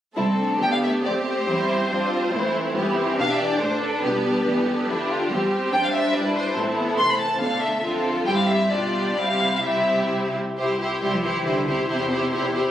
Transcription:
0.17 0.58 C2 soft
0.17 1.44 A3 soft
0.17 0.58 C4 soft
0.17 0.25 E4 soft
0.17 0.58 A4 soft
0.39 1.04 D4 soft
0.60 1.01 D2 soft
0.60 1.05 B3 soft
0.60 1.91 G4 soft
0.60 0.72 G5 soft
0.73 0.77 F5 soft
0.84 0.92 E5 soft
1.04 1.45 F2 soft
1.04 1.48 C4 soft
1.04 1.47 C4 soft
1.04 1.12 D5 soft
1.26 2.52 C5 soft
1.48 1.87 E2 soft
1.48 2.33 G3 soft
1.48 2.32 C4 soft
1.48 1.68 E4 soft
1.69 1.77 E4 soft
1.91 2.30 F2 soft
1.91 2.33 D4 soft
1.91 2.32 F4 soft
2.32 2.73 A2 soft
2.32 2.75 E3 soft
2.32 2.76 A3 soft
2.32 2.75 C4 soft
2.32 2.75 E4 soft
2.76 3.16 G2 soft
2.76 3.59 E3 soft
2.76 2.98 B3 soft
2.76 3.18 E4 soft
2.76 3.16 G4 soft
2.98 3.19 C4 soft
3.17 3.58 B2 soft
3.17 4.01 D4 soft
3.17 3.61 D4 soft
3.17 3.60 G4 soft
3.17 3.29 F5 medium
3.31 3.41 E5 soft
3.39 3.61 D5 soft
3.60 4.00 A2 soft
3.60 4.04 D3 soft
3.60 4.03 D4 soft
3.60 4.03 A4 soft
3.60 3.82 C5 soft
3.82 5.07 B4 soft
4.02 4.42 B2 soft
4.02 4.46 G3 soft
4.02 4.45 B3 soft
4.02 4.86 D4 soft
4.02 4.23 G4 soft
4.24 5.28 G4 soft
4.45 4.85 G2 soft
4.45 4.67 E3 soft
4.45 4.88 B3 soft
4.67 5.31 D3 soft
4.88 5.28 F2 soft
4.88 5.31 D4 soft
4.88 5.09 E4 soft
5.09 5.30 F4 soft
5.30 5.70 E2 medium
5.30 5.72 G3 soft
5.30 5.51 C4 soft
5.30 5.72 G4 soft
5.52 5.72 C4 soft
5.72 6.12 F2 soft
5.72 6.55 G3 soft
5.72 6.57 D4 soft
5.72 6.14 C5 soft
5.72 5.82 G5 medium
5.83 5.88 F5 medium
5.92 6.13 E5 medium
6.14 6.54 G2 soft
6.14 6.56 E4 soft
6.14 6.57 B4 soft
6.14 6.35 D5 soft
6.35 6.56 C5 soft
6.56 6.96 A2 soft
6.56 7.41 E3 soft
6.56 6.78 C4 soft
6.56 6.98 E4 soft
6.56 7.40 A4 soft
6.78 6.99 B3 soft
6.98 7.38 C3 soft
6.98 7.40 A3 soft
6.98 7.41 C4 soft
6.98 7.08 C6 medium
7.10 7.20 B5 medium
7.19 7.40 A5 medium
7.40 7.80 B2 soft
7.40 7.82 D3 soft
7.40 7.83 A3 soft
7.40 7.83 D4 soft
7.40 7.81 A4 soft
7.40 7.61 F5 soft
7.62 7.83 E5 soft
7.83 8.23 F2 soft
7.83 8.23 D3 soft
7.83 8.23 C4 soft
7.83 8.23 F4 soft
7.83 8.23 A4 soft
8.26 8.71 G2 soft
8.26 8.70 G3 soft
8.26 8.70 C4 soft
8.26 8.71 E4 soft
8.26 8.70 G4 soft
8.26 8.36 G5 medium
8.37 8.48 F5 soft
8.48 8.71 E5 soft
8.70 9.18 B2 soft
8.70 9.17 G3 soft
8.70 9.18 D4 soft
8.70 9.18 F4 soft
8.70 9.17 G4 soft
8.70 9.18 D5 soft
9.17 10.35 C3 soft
9.17 9.64 G3 soft
9.17 9.64 C4 soft
9.17 9.63 E4 soft
9.17 9.63 G4 soft
9.17 9.55 F5 soft
9.56 9.64 F5 soft
9.63 10.36 G3 soft
9.63 10.36 C4 soft
9.63 10.35 E4 soft
9.63 10.36 G4 soft
9.63 10.11 E5 soft
10.57 10.97 C2 soft
10.57 10.79 E4 soft
10.57 10.79 G4 soft
10.57 10.79 C5 soft
10.80 11.01 E4 soft
10.80 11.00 G4 soft
10.80 10.99 C5 soft
11.01 11.40 C2 soft
11.01 11.12 G3 soft
11.01 11.22 E4 soft
11.01 11.22 G4 soft
11.01 11.22 C5 soft
11.14 11.24 F3 soft
11.23 11.46 E3 soft
11.23 11.44 E4 soft
11.23 11.44 G4 soft
11.23 11.44 C5 soft
11.45 11.83 C2 soft
11.45 11.67 D3 soft
11.45 11.66 E4 soft
11.45 11.65 G4 soft
11.45 11.65 C5 soft
11.66 12.71 C3 soft
11.66 11.88 E4 soft
11.66 11.87 G4 soft
11.66 11.87 C5 soft
11.88 12.27 E2 soft
11.88 12.10 E4 soft
11.88 12.09 G4 soft
11.88 12.09 C5 soft
12.10 12.32 E4 soft
12.10 12.31 G4 soft
12.10 12.30 C5 soft
12.31 12.70 E2 soft
12.31 12.53 E4 soft
12.31 12.53 G4 soft
12.31 12.53 C5 soft
12.54 12.71 E4 soft
12.54 12.71 G4 soft
12.54 12.71 C5 soft

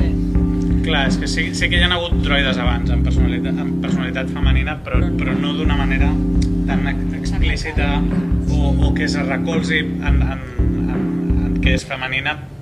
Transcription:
0.00 1.42 G1 medium
0.00 0.33 F3 medium
0.00 0.33 C4 medium
0.00 0.33 D4 medium
0.00 0.33 G4 medium
0.00 kick medium
0.00 closed hi-hat medium
0.35 1.82 F3 medium
0.35 1.82 C4 medium
0.35 1.82 D4 medium
0.35 1.82 G4 loud
0.35 kick loud
0.35 closed hi-hat medium
0.71 kick medium
0.71 closed hi-hat medium
1.06 snare loud
1.06 clap loud
1.06 closed hi-hat medium
1.42 closed hi-hat medium
1.60 1.75 A1 medium
1.76 kick medium
1.76 closed hi-hat medium
1.96 muted fingered electric bass stroke soft
2.11 2.43 G1 medium
2.11 2.77 F3 medium
2.11 2.77 C4 medium
2.11 2.77 D4 medium
2.11 2.78 G4 loud
2.11 kick medium
2.11 closed hi-hat medium
2.31 snare soft
2.31 closed hi-hat medium
2.47 snare loud
2.47 clap medium
2.47 closed hi-hat medium
2.66 kick medium
2.82 3.14 C2 medium
2.82 3.15 F3 medium
2.82 3.15 C4 medium
2.82 3.15 D4 medium
2.82 3.15 G4 medium
2.82 closed hi-hat medium
3.16 4.39 D2 loud
3.16 4.63 F3 medium
3.16 4.63 C4 medium
3.16 4.63 D4 medium
3.16 4.64 E4 medium
3.16 4.64 G4 loud
3.16 kick loud
3.16 closed hi-hat medium
3.53 closed hi-hat medium
3.88 snare loud
3.88 clap loud
3.88 closed hi-hat medium
4.24 closed hi-hat medium
4.43 4.57 C2 medium
4.43 kick medium
4.59 closed hi-hat medium
4.78 muted fingered electric bass stroke soft
4.93 5.25 A1 loud
4.93 5.26 F3 medium
4.93 5.27 C4 medium
4.93 5.27 D4 medium
4.93 5.27 E4 medium
4.93 5.27 G4 loud
4.93 kick medium
4.93 closed hi-hat medium
5.13 closed hi-hat soft
5.30 5.62 F3 medium
5.30 5.62 C4 medium
5.30 5.62 D4 medium
5.30 5.62 E4 medium
5.30 5.63 G4 medium
5.30 snare loud
5.30 clap medium
5.30 closed hi-hat medium
5.65 7.07 G1 loud
5.65 5.97 F3 medium
5.65 5.98 C4 medium
5.65 5.98 D4 medium
5.65 5.98 G4 medium
5.65 kick loud
5.65 closed hi-hat medium
6.00 7.46 F3 medium
6.00 7.47 C4 medium
6.00 7.47 D4 medium
6.00 7.47 G4 loud
6.00 kick loud
6.00 closed hi-hat medium
6.35 kick medium
6.35 closed hi-hat medium
6.71 snare loud
6.71 clap medium
6.71 closed hi-hat medium
7.06 closed hi-hat medium
7.25 7.39 A1 medium
7.41 kick medium
7.41 closed hi-hat medium
7.60 muted fingered electric bass stroke soft
7.76 8.08 G1 medium
7.76 8.42 F3 medium
7.76 8.42 C4 medium
7.76 8.42 D4 medium
7.76 8.42 G4 loud
7.76 kick medium
7.76 closed hi-hat medium
7.95 snare soft
7.95 closed hi-hat medium
8.12 snare loud
8.12 clap medium
8.12 closed hi-hat medium
8.31 kick medium
8.46 8.78 C2 medium
8.46 8.79 F3 medium
8.46 8.80 C4 medium
8.46 8.80 D4 medium
8.46 8.80 G4 medium
8.46 closed hi-hat medium
8.80 10.03 D2 loud
8.80 10.28 F3 medium
8.80 10.28 C4 medium
8.80 10.28 D4 medium
8.80 10.28 E4 medium
8.80 10.28 G4 loud
8.80 kick loud
8.80 closed hi-hat medium
9.18 closed hi-hat medium
9.53 snare loud
9.53 clap medium
9.53 closed hi-hat medium
9.89 closed hi-hat medium
10.08 10.22 C2 medium
10.08 kick loud
10.23 closed hi-hat medium
10.43 muted fingered electric bass stroke soft
10.58 10.90 A1 medium
10.58 10.91 F3 medium
10.58 10.91 C4 medium
10.58 10.91 D4 medium
10.58 10.92 E4 medium
10.58 10.92 G4 medium
10.58 kick medium
10.58 closed hi-hat medium
10.78 closed hi-hat medium
10.94 11.27 F3 medium
10.94 11.27 C4 medium
10.94 11.27 D4 medium
10.94 11.27 E4 medium
10.94 11.28 G4 medium
10.94 snare loud
10.94 clap medium
10.94 closed hi-hat medium
11.30 11.78 G1 loud
11.30 11.62 F3 medium
11.30 11.62 C4 medium
11.30 11.63 D4 medium
11.30 11.63 G4 medium
11.30 kick loud
11.30 closed hi-hat medium
11.64 11.78 F3 medium
11.64 11.78 C4 medium
11.64 11.78 D4 medium
11.64 11.78 G4 loud
11.64 kick loud
11.64 closed hi-hat medium

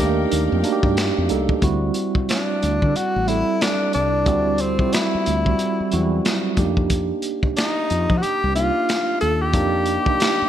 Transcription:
0.00 0.24 D#2 medium
0.00 0.93 G3 medium
0.00 1.58 G3 medium
0.00 1.65 A3 loud
0.00 0.04 A#3 loud
0.00 0.97 A#3 medium
0.00 0.64 D4 loud
0.00 0.65 D#4 loud
0.00 0.93 D#4 medium
0.00 0.72 G4 loud
0.00 0.93 A#4 medium
0.00 1.59 F5 medium
0.00 1.58 G5 medium
0.04 0.62 A#3 medium
0.31 0.48 D#2 medium
0.31 closed hi-hat medium
0.52 0.62 F2 medium
0.63 1.25 A#3 medium
0.63 1.25 D4 medium
0.63 1.26 D#4 medium
0.63 0.73 F#4 medium
0.63 closed hi-hat medium
0.72 1.29 G4 loud
0.83 1.11 G2 medium
0.83 kick medium
0.97 finger snap medium
0.97 snare medium
0.97 closed hi-hat medium
1.18 1.28 F2 medium
1.29 1.57 C2 medium
1.29 1.60 A#3 medium
1.29 1.60 D4 medium
1.29 1.61 D#4 medium
1.29 1.61 A4 medium
1.29 closed hi-hat medium
1.49 kick medium
1.62 1.90 D2 medium
1.62 2.85 G3 loud
1.62 2.86 C4 medium
1.62 2.86 E4 medium
1.62 2.86 F#4 loud
1.62 kick loud
1.62 closed hi-hat medium
1.94 closed hi-hat medium
2.15 kick medium
2.29 2.97 D4 medium
2.29 finger snap medium
2.29 snare loud
2.29 closed hi-hat medium
2.62 2.79 D2 medium
2.62 closed hi-hat medium
2.82 2.93 D3 medium
2.82 kick medium
2.96 3.29 F#4 medium
2.96 muted fretless electric bass stroke soft
2.96 closed hi-hat medium
3.16 3.42 A1 medium
3.27 4.19 G3 medium
3.27 4.20 C4 medium
3.27 3.63 E4 medium
3.27 4.20 E4 medium
3.27 4.21 A4 medium
3.27 closed hi-hat medium
3.61 3.93 D4 medium
3.61 finger snap medium
3.61 snare medium
3.61 closed hi-hat medium
3.93 4.27 C2 medium
3.93 4.62 D4 loud
3.93 closed hi-hat medium
4.26 4.80 D2 loud
4.26 4.74 G3 medium
4.26 4.74 C4 medium
4.26 4.75 E4 medium
4.26 4.75 F#4 loud
4.26 kick loud
4.26 closed hi-hat medium
4.58 4.95 C4 medium
4.58 closed hi-hat medium
4.79 5.39 G3 medium
4.79 5.39 C4 medium
4.79 5.39 E4 medium
4.79 4.86 F4 medium
4.79 kick medium
4.88 5.43 F#4 medium
4.93 6.25 E4 medium
4.93 finger snap medium
4.93 snare loud
4.93 closed hi-hat medium
5.15 muted fretless electric bass stroke soft
5.26 5.53 D2 medium
5.26 closed hi-hat medium
5.45 5.88 G3 medium
5.45 5.88 C4 medium
5.45 5.89 E4 medium
5.45 5.89 F#4 medium
5.45 kick medium
5.59 closed hi-hat medium
5.80 muted fretless electric bass stroke soft
5.91 6.19 E2 medium
5.91 5.99 F#3 medium
5.91 6.57 C4 medium
5.91 6.58 E4 medium
5.91 6.58 F#4 medium
5.91 closed hi-hat medium
5.98 6.60 G3 medium
6.25 finger snap medium
6.25 snare medium
6.25 closed hi-hat medium
6.56 7.11 F2 medium
6.56 6.65 A3 medium
6.56 7.80 D4 medium
6.56 7.80 D#4 medium
6.56 7.81 G4 loud
6.56 kick medium
6.56 closed hi-hat medium
6.63 7.83 A#3 medium
6.77 kick medium
6.90 kick medium
6.90 closed hi-hat medium
7.22 closed hi-hat medium
7.43 kick medium
7.57 8.18 D#4 medium
7.57 finger snap medium
7.57 snare loud
7.57 closed hi-hat medium
7.90 8.06 F2 medium
7.90 closed hi-hat medium
8.10 8.21 F3 medium
8.10 kick medium
8.17 8.23 F#4 medium
8.22 8.55 G4 loud
8.22 muted fretless electric bass stroke soft
8.22 closed hi-hat medium
8.44 8.70 C2 medium
8.55 9.47 A#3 medium
8.55 9.48 D4 medium
8.55 9.48 D#4 medium
8.55 9.17 F4 medium
8.55 9.48 F4 medium
8.55 closed hi-hat medium
8.89 finger snap medium
8.89 snare medium
8.89 closed hi-hat medium
9.20 9.54 D#2 medium
9.20 9.43 A4 loud
9.20 closed hi-hat medium
9.42 10.49 G4 medium
9.53 9.97 F2 medium
9.53 10.02 A#3 loud
9.53 10.02 D4 medium
9.53 10.02 D#4 medium
9.53 10.03 G4 loud
9.53 kick loud
9.53 closed hi-hat medium
9.86 closed hi-hat medium
10.06 10.49 A#3 medium
10.06 10.49 D4 medium
10.06 10.49 D#4 medium
10.06 10.49 G4 medium
10.06 muted fretless electric bass stroke soft
10.06 kick medium
10.20 finger snap medium
10.20 snare loud
10.20 closed hi-hat medium
10.42 muted fretless electric bass stroke soft

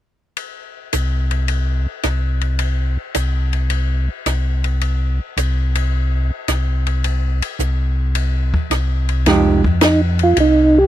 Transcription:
0.37 ride soft
0.93 1.87 C2 medium
0.93 hi-hat pedal medium
0.93 ride medium
1.31 ride soft
1.48 ride soft
2.03 2.97 C2 medium
2.03 cross-stick soft
2.03 hi-hat pedal soft
2.03 ride soft
2.41 ride soft
2.59 ride soft
3.15 4.09 C2 medium
3.15 hi-hat pedal medium
3.15 ride medium
3.53 ride soft
3.70 ride soft
4.26 5.20 C2 medium
4.26 cross-stick soft
4.26 hi-hat pedal soft
4.26 ride soft
4.64 ride soft
4.81 ride soft
5.37 6.31 C2 medium
5.37 hi-hat pedal medium
5.37 ride soft
5.75 ride medium
6.48 7.42 C2 medium
6.48 cross-stick soft
6.48 hi-hat pedal soft
6.48 ride soft
6.87 ride soft
7.04 ride soft
7.42 ride medium
7.59 8.53 C2 medium
7.59 hi-hat pedal medium
8.15 ride medium
8.54 kick soft
8.70 9.64 C2 medium
8.70 cross-stick soft
8.70 hi-hat pedal soft
8.70 ride soft
9.09 ride soft
9.26 10.34 F2 medium
9.26 9.61 F3 medium
9.26 9.62 G#3 medium
9.26 9.62 D#4 medium
9.26 9.62 G4 medium
9.26 snare soft
9.26 ride medium
9.64 kick medium
9.81 10.01 D#4 medium
9.81 snare medium
9.81 hi-hat pedal medium
9.81 ride medium
10.19 ride soft
10.23 10.38 F4 medium
10.37 10.87 C2 medium
10.37 10.79 D#4 medium
10.37 ride medium
10.78 10.87 G4 loud

